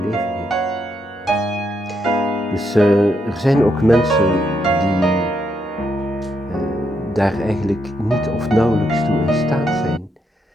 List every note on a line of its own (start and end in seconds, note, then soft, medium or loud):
0.00 1.25 F#2 soft
0.00 0.49 F#3 soft
0.00 0.50 A#3 soft
0.00 0.50 C#4 soft
0.00 1.31 A#4 soft
0.00 1.31 B4 soft
0.00 0.13 C#5 medium
0.00 1.29 D#5 medium
0.13 0.50 C#5 medium
0.13 0.53 F5 medium
0.51 1.25 C#5 medium
0.51 1.31 F#5 medium
1.27 3.51 G#2 medium
1.27 2.01 D#5 medium
1.27 2.06 G#5 medium
2.04 2.78 G#3 soft
2.04 2.79 B3 soft
2.04 2.79 D#4 soft
2.04 2.77 B4 medium
2.04 2.83 F5 medium
2.79 3.33 B4 medium
2.79 3.32 D#5 medium
3.54 5.74 D#2 medium
3.93 4.10 B4 medium
3.93 4.12 D#5 medium
4.10 4.63 A#4 medium
4.10 4.64 C#5 loud
4.28 5.01 F#3 soft
4.28 5.01 C#4 soft
4.28 5.02 D#4 medium
4.64 5.01 C#5 medium
4.64 5.04 F5 medium
5.02 7.69 A#4 medium
5.02 7.69 D#5 medium
5.78 7.30 C#2 medium
6.53 7.31 G#3 soft
6.53 7.31 C#4 soft
6.53 7.31 F#4 soft
7.33 8.11 C#2 medium
8.11 9.98 D#2 soft
8.11 8.53 D#5 medium
8.33 9.28 A#2 soft
8.51 9.66 F#3 soft
8.51 8.92 F#5 medium
8.73 9.09 D#3 soft
8.90 9.98 A#3 soft
8.90 9.31 F5 medium
9.11 9.86 D#3 soft
9.28 9.98 A#2 medium
9.28 9.69 D#5 medium
9.49 9.98 A#4 soft
9.67 9.98 F#3 soft
9.67 9.98 F#5 medium
9.87 9.98 D#3 soft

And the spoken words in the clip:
leven heeft. Dus uh, er zijn ook mensen die uh, daar eigenlijk niet of nauwelijks toe in staat zijn